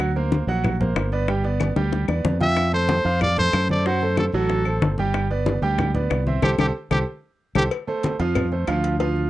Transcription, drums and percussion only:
0.00 high bongo medium
0.00 high conga soft
0.00 claves medium
0.16 high conga soft
0.32 high bongo medium
0.32 high conga medium
0.48 high bongo soft
0.48 high conga soft
0.64 high bongo medium
0.64 high conga soft
0.64 low conga medium
0.64 claves medium
0.81 high bongo soft
0.81 high conga soft
0.81 low conga medium
0.96 high bongo medium
0.96 low bongo medium
0.96 high conga soft
0.96 claves medium
1.12 high bongo soft
1.28 high bongo medium
1.28 high conga soft
1.44 high bongo soft
1.44 high conga soft
1.60 high bongo medium
1.60 high conga loud
1.60 claves medium
1.76 high bongo medium
1.76 high conga soft
1.93 high bongo medium
1.93 high conga soft
2.08 high bongo medium
2.08 high conga soft
2.08 claves medium
2.25 low bongo loud
2.25 high conga medium
2.40 low bongo medium
2.40 high conga medium
2.56 high bongo medium
2.56 high conga soft
2.56 claves medium
2.73 high conga soft
2.89 high bongo medium
2.89 high conga loud
3.05 high bongo soft
3.05 high conga soft
3.21 high bongo medium
3.21 high conga soft
3.21 low conga medium
3.21 claves medium
3.37 high bongo soft
3.37 high conga soft
3.37 low conga medium
3.53 high bongo medium
3.53 low bongo medium
3.53 high conga soft
3.53 claves medium
3.69 high bongo soft
3.69 high conga medium
3.86 high bongo medium
3.86 high conga soft
4.01 high bongo soft
4.01 high conga soft
4.17 high bongo medium
4.17 high conga loud
4.17 claves medium
4.33 high bongo soft
4.33 high conga soft
4.50 high bongo medium
4.50 high conga soft
4.65 high bongo soft
4.65 high conga soft
4.65 claves medium
4.82 high bongo medium
4.82 low bongo medium
4.82 high conga medium
4.98 high conga medium
5.14 high bongo medium
5.14 high conga soft
5.14 claves medium
5.31 high conga soft
5.46 high bongo medium
5.46 high conga loud
5.62 high bongo soft
5.62 high conga soft
5.78 high bongo medium
5.78 high conga soft
5.78 low conga medium
5.78 claves medium
5.95 high bongo soft
5.95 high conga soft
5.95 low conga medium
6.10 high bongo medium
6.10 low bongo medium
6.10 high conga soft
6.10 claves medium
6.27 high bongo soft
6.27 high conga medium
6.42 high bongo loud
6.42 high conga loud
6.42 claves medium
6.59 high bongo loud
6.59 high conga medium
6.59 claves loud
6.91 high bongo medium
6.91 high conga medium
6.91 claves medium
7.55 high bongo medium
7.55 high conga medium
7.55 claves loud
7.71 cowbell medium
7.71 high conga soft
7.71 claves medium
7.88 high conga soft
8.03 cowbell medium
8.03 high conga medium
8.20 cowbell medium
8.20 high conga soft
8.35 cowbell medium
8.35 high conga soft
8.35 low conga medium
8.35 claves medium
8.52 high conga soft
8.67 cowbell medium
8.67 high conga soft
8.67 claves medium
8.84 cowbell medium
9.00 cowbell loud
9.00 high conga soft
9.16 high conga soft

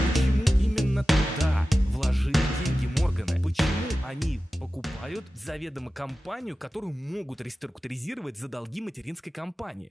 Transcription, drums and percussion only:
0.15 closed hi-hat medium
0.47 kick loud
0.47 closed hi-hat medium
0.78 closed hi-hat medium
1.09 kick loud
1.09 snare loud
1.09 closed hi-hat medium
1.41 closed hi-hat medium
1.72 kick loud
1.72 closed hi-hat medium
2.03 closed hi-hat medium
2.34 kick loud
2.34 snare loud
2.34 closed hi-hat medium
2.65 closed hi-hat medium
2.97 kick loud
2.97 closed hi-hat medium
3.28 closed hi-hat medium
3.59 kick loud
3.59 snare loud
3.59 closed hi-hat medium
3.90 closed hi-hat medium
4.22 kick loud
4.22 closed hi-hat medium
4.53 closed hi-hat medium
4.84 kick loud
4.84 snare loud
4.84 closed hi-hat loud
5.15 closed hi-hat medium
5.47 kick loud
5.47 closed hi-hat medium
5.78 closed hi-hat medium
6.09 kick loud
6.09 snare loud
6.09 closed hi-hat medium
6.40 closed hi-hat medium
6.72 kick loud
6.72 closed hi-hat medium
7.03 closed hi-hat medium
7.34 kick loud
7.34 snare loud
7.34 closed hi-hat medium
7.65 closed hi-hat medium

